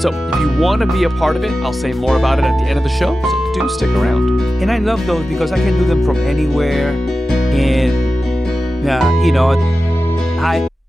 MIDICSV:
0, 0, Header, 1, 5, 480
1, 0, Start_track
1, 0, Tempo, 579151
1, 283, Time_signature, 3, 2, 24, 8
1, 8856, End_track
2, 0, Start_track
2, 0, Title_t, "Felt piano"
2, 0, Program_c, 0, 0
2, 0, Note_on_c, 0, 88, 88
2, 271, Note_on_c, 0, 87, 95
2, 295, Note_off_c, 0, 88, 0
2, 728, Note_off_c, 0, 87, 0
2, 741, Note_on_c, 0, 87, 76
2, 1497, Note_off_c, 0, 87, 0
2, 2010, Note_on_c, 0, 81, 84
2, 2683, Note_on_c, 0, 84, 87
2, 2700, Note_off_c, 0, 81, 0
2, 2987, Note_on_c, 0, 87, 80
2, 2991, Note_off_c, 0, 84, 0
2, 4096, Note_off_c, 0, 87, 0
2, 7466, Note_on_c, 0, 83, 106
2, 8856, Note_off_c, 0, 83, 0
2, 8856, End_track
3, 0, Start_track
3, 0, Title_t, "Steel-string acoustic guitar"
3, 0, Program_c, 1, 25
3, 0, Note_on_c, 1, 52, 49
3, 0, Note_on_c, 1, 59, 50
3, 0, Note_on_c, 1, 64, 55
3, 0, Note_on_c, 1, 68, 56
3, 88, Note_off_c, 1, 68, 0
3, 95, Note_off_c, 1, 52, 0
3, 95, Note_off_c, 1, 64, 0
3, 97, Note_off_c, 1, 59, 0
3, 97, Note_on_c, 1, 68, 44
3, 105, Note_on_c, 1, 64, 40
3, 117, Note_on_c, 1, 59, 36
3, 267, Note_off_c, 1, 59, 0
3, 268, Note_on_c, 1, 54, 74
3, 270, Note_on_c, 1, 47, 67
3, 273, Note_off_c, 1, 64, 0
3, 275, Note_off_c, 1, 68, 0
3, 277, Note_on_c, 1, 59, 66
3, 277, Note_on_c, 1, 63, 78
3, 279, Note_on_c, 1, 66, 76
3, 738, Note_off_c, 1, 54, 0
3, 745, Note_off_c, 1, 59, 0
3, 748, Note_on_c, 1, 54, 49
3, 751, Note_off_c, 1, 63, 0
3, 755, Note_on_c, 1, 59, 49
3, 757, Note_off_c, 1, 47, 0
3, 761, Note_on_c, 1, 63, 55
3, 762, Note_off_c, 1, 66, 0
3, 772, Note_on_c, 1, 66, 57
3, 1034, Note_off_c, 1, 66, 0
3, 1044, Note_on_c, 1, 66, 43
3, 1048, Note_off_c, 1, 63, 0
3, 1054, Note_off_c, 1, 54, 0
3, 1057, Note_off_c, 1, 59, 0
3, 1058, Note_on_c, 1, 63, 38
3, 1070, Note_on_c, 1, 59, 37
3, 1217, Note_off_c, 1, 59, 0
3, 1220, Note_on_c, 1, 54, 55
3, 1227, Note_off_c, 1, 63, 0
3, 1227, Note_on_c, 1, 59, 61
3, 1232, Note_off_c, 1, 66, 0
3, 1237, Note_on_c, 1, 63, 62
3, 1241, Note_on_c, 1, 66, 57
3, 1713, Note_off_c, 1, 54, 0
3, 1713, Note_on_c, 1, 48, 70
3, 1716, Note_off_c, 1, 59, 0
3, 1719, Note_off_c, 1, 63, 0
3, 1720, Note_on_c, 1, 52, 76
3, 1720, Note_on_c, 1, 57, 88
3, 1723, Note_on_c, 1, 64, 85
3, 1724, Note_off_c, 1, 66, 0
3, 1730, Note_on_c, 1, 69, 83
3, 2175, Note_off_c, 1, 52, 0
3, 2184, Note_off_c, 1, 57, 0
3, 2185, Note_on_c, 1, 52, 47
3, 2194, Note_on_c, 1, 57, 58
3, 2195, Note_off_c, 1, 64, 0
3, 2197, Note_off_c, 1, 69, 0
3, 2200, Note_off_c, 1, 48, 0
3, 2205, Note_on_c, 1, 64, 55
3, 2207, Note_on_c, 1, 69, 54
3, 2480, Note_off_c, 1, 69, 0
3, 2490, Note_on_c, 1, 69, 47
3, 2493, Note_off_c, 1, 52, 0
3, 2496, Note_off_c, 1, 64, 0
3, 2497, Note_off_c, 1, 57, 0
3, 2506, Note_on_c, 1, 64, 43
3, 2514, Note_on_c, 1, 57, 41
3, 2669, Note_off_c, 1, 57, 0
3, 2669, Note_on_c, 1, 52, 54
3, 2672, Note_off_c, 1, 64, 0
3, 2677, Note_off_c, 1, 69, 0
3, 2679, Note_on_c, 1, 57, 52
3, 2682, Note_on_c, 1, 64, 65
3, 2687, Note_on_c, 1, 69, 64
3, 3145, Note_off_c, 1, 52, 0
3, 3145, Note_off_c, 1, 57, 0
3, 3145, Note_on_c, 1, 47, 73
3, 3148, Note_on_c, 1, 59, 72
3, 3149, Note_on_c, 1, 54, 73
3, 3152, Note_off_c, 1, 64, 0
3, 3155, Note_on_c, 1, 63, 71
3, 3159, Note_off_c, 1, 69, 0
3, 3162, Note_on_c, 1, 66, 73
3, 3620, Note_off_c, 1, 54, 0
3, 3628, Note_off_c, 1, 59, 0
3, 3630, Note_on_c, 1, 54, 58
3, 3636, Note_off_c, 1, 47, 0
3, 3636, Note_off_c, 1, 63, 0
3, 3638, Note_on_c, 1, 59, 70
3, 3642, Note_off_c, 1, 66, 0
3, 3646, Note_on_c, 1, 63, 67
3, 3652, Note_on_c, 1, 66, 56
3, 4101, Note_off_c, 1, 54, 0
3, 4109, Note_off_c, 1, 59, 0
3, 4111, Note_on_c, 1, 54, 64
3, 4115, Note_off_c, 1, 63, 0
3, 4118, Note_off_c, 1, 66, 0
3, 4118, Note_on_c, 1, 59, 67
3, 4125, Note_on_c, 1, 63, 74
3, 4128, Note_on_c, 1, 66, 75
3, 4404, Note_off_c, 1, 66, 0
3, 4414, Note_on_c, 1, 66, 53
3, 4417, Note_off_c, 1, 54, 0
3, 4418, Note_off_c, 1, 63, 0
3, 4420, Note_off_c, 1, 59, 0
3, 4428, Note_on_c, 1, 63, 46
3, 4434, Note_on_c, 1, 59, 41
3, 4602, Note_off_c, 1, 66, 0
3, 4603, Note_on_c, 1, 47, 82
3, 4604, Note_off_c, 1, 59, 0
3, 4606, Note_off_c, 1, 63, 0
3, 4609, Note_on_c, 1, 54, 76
3, 4614, Note_on_c, 1, 59, 78
3, 4616, Note_on_c, 1, 63, 82
3, 4616, Note_on_c, 1, 66, 80
3, 5076, Note_off_c, 1, 54, 0
3, 5085, Note_off_c, 1, 47, 0
3, 5086, Note_on_c, 1, 54, 54
3, 5090, Note_off_c, 1, 59, 0
3, 5092, Note_off_c, 1, 63, 0
3, 5092, Note_off_c, 1, 66, 0
3, 5094, Note_on_c, 1, 59, 56
3, 5101, Note_on_c, 1, 63, 61
3, 5104, Note_on_c, 1, 66, 66
3, 5379, Note_off_c, 1, 66, 0
3, 5385, Note_off_c, 1, 54, 0
3, 5388, Note_off_c, 1, 59, 0
3, 5389, Note_off_c, 1, 63, 0
3, 5389, Note_on_c, 1, 66, 48
3, 5399, Note_on_c, 1, 63, 44
3, 5406, Note_on_c, 1, 59, 46
3, 5556, Note_off_c, 1, 59, 0
3, 5557, Note_on_c, 1, 54, 59
3, 5565, Note_off_c, 1, 63, 0
3, 5566, Note_on_c, 1, 59, 70
3, 5570, Note_off_c, 1, 66, 0
3, 5575, Note_on_c, 1, 63, 64
3, 5585, Note_on_c, 1, 66, 71
3, 5853, Note_off_c, 1, 66, 0
3, 5859, Note_off_c, 1, 63, 0
3, 5860, Note_off_c, 1, 54, 0
3, 5863, Note_on_c, 1, 66, 57
3, 5864, Note_off_c, 1, 59, 0
3, 5868, Note_on_c, 1, 63, 49
3, 5877, Note_on_c, 1, 59, 50
3, 6040, Note_off_c, 1, 63, 0
3, 6040, Note_on_c, 1, 47, 84
3, 6041, Note_off_c, 1, 59, 0
3, 6043, Note_off_c, 1, 66, 0
3, 6043, Note_on_c, 1, 54, 77
3, 6050, Note_on_c, 1, 59, 85
3, 6050, Note_on_c, 1, 63, 91
3, 6053, Note_on_c, 1, 66, 89
3, 6511, Note_off_c, 1, 54, 0
3, 6516, Note_off_c, 1, 59, 0
3, 6521, Note_on_c, 1, 54, 52
3, 6524, Note_off_c, 1, 47, 0
3, 6525, Note_off_c, 1, 63, 0
3, 6526, Note_on_c, 1, 59, 64
3, 6530, Note_off_c, 1, 66, 0
3, 6535, Note_on_c, 1, 63, 63
3, 6541, Note_on_c, 1, 66, 74
3, 6806, Note_off_c, 1, 66, 0
3, 6816, Note_off_c, 1, 63, 0
3, 6816, Note_on_c, 1, 66, 54
3, 6821, Note_off_c, 1, 54, 0
3, 6824, Note_off_c, 1, 59, 0
3, 6826, Note_on_c, 1, 63, 45
3, 6842, Note_on_c, 1, 59, 45
3, 6997, Note_off_c, 1, 59, 0
3, 7001, Note_on_c, 1, 54, 63
3, 7003, Note_off_c, 1, 66, 0
3, 7007, Note_on_c, 1, 59, 68
3, 7008, Note_off_c, 1, 63, 0
3, 7020, Note_on_c, 1, 63, 74
3, 7025, Note_on_c, 1, 66, 65
3, 7469, Note_off_c, 1, 54, 0
3, 7470, Note_off_c, 1, 59, 0
3, 7472, Note_on_c, 1, 52, 73
3, 7476, Note_off_c, 1, 63, 0
3, 7479, Note_on_c, 1, 64, 82
3, 7480, Note_on_c, 1, 59, 70
3, 7489, Note_off_c, 1, 66, 0
3, 7492, Note_on_c, 1, 68, 81
3, 7940, Note_off_c, 1, 52, 0
3, 7950, Note_on_c, 1, 52, 51
3, 7952, Note_off_c, 1, 64, 0
3, 7956, Note_off_c, 1, 59, 0
3, 7959, Note_on_c, 1, 59, 49
3, 7962, Note_off_c, 1, 68, 0
3, 7962, Note_on_c, 1, 64, 59
3, 7972, Note_on_c, 1, 68, 59
3, 8420, Note_off_c, 1, 52, 0
3, 8426, Note_off_c, 1, 59, 0
3, 8430, Note_on_c, 1, 52, 62
3, 8436, Note_off_c, 1, 64, 0
3, 8436, Note_on_c, 1, 59, 75
3, 8441, Note_off_c, 1, 68, 0
3, 8446, Note_on_c, 1, 64, 82
3, 8451, Note_on_c, 1, 68, 69
3, 8713, Note_off_c, 1, 68, 0
3, 8723, Note_on_c, 1, 68, 55
3, 8727, Note_off_c, 1, 64, 0
3, 8734, Note_off_c, 1, 52, 0
3, 8737, Note_off_c, 1, 59, 0
3, 8737, Note_on_c, 1, 64, 53
3, 8750, Note_on_c, 1, 59, 51
3, 8856, Note_off_c, 1, 59, 0
3, 8856, Note_off_c, 1, 64, 0
3, 8856, Note_off_c, 1, 68, 0
3, 8856, End_track
4, 0, Start_track
4, 0, Title_t, "String section"
4, 0, Program_c, 2, 48
4, 7479, Note_on_c, 2, 64, 79
4, 7482, Note_on_c, 2, 56, 68
4, 7485, Note_on_c, 2, 47, 75
4, 8856, Note_off_c, 2, 47, 0
4, 8856, Note_off_c, 2, 56, 0
4, 8856, Note_off_c, 2, 64, 0
4, 8856, End_track
5, 0, Start_track
5, 0, Title_t, "Fingered electric bass"
5, 0, Program_c, 3, 33
5, 0, Note_on_c, 3, 40, 65
5, 253, Note_off_c, 3, 40, 0
5, 279, Note_on_c, 3, 35, 70
5, 1694, Note_off_c, 3, 35, 0
5, 1716, Note_on_c, 3, 36, 68
5, 3133, Note_off_c, 3, 36, 0
5, 3159, Note_on_c, 3, 35, 70
5, 4575, Note_off_c, 3, 35, 0
5, 4602, Note_on_c, 3, 35, 71
5, 6017, Note_off_c, 3, 35, 0
5, 6043, Note_on_c, 3, 35, 74
5, 7456, Note_off_c, 3, 35, 0
5, 7478, Note_on_c, 3, 40, 70
5, 8856, Note_off_c, 3, 40, 0
5, 8856, End_track
0, 0, End_of_file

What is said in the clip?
So if you want to be a part of it, I'll say more about it at the end of the show. So do stick around. and I love those because I can do them from anywhere. And uh, you know, I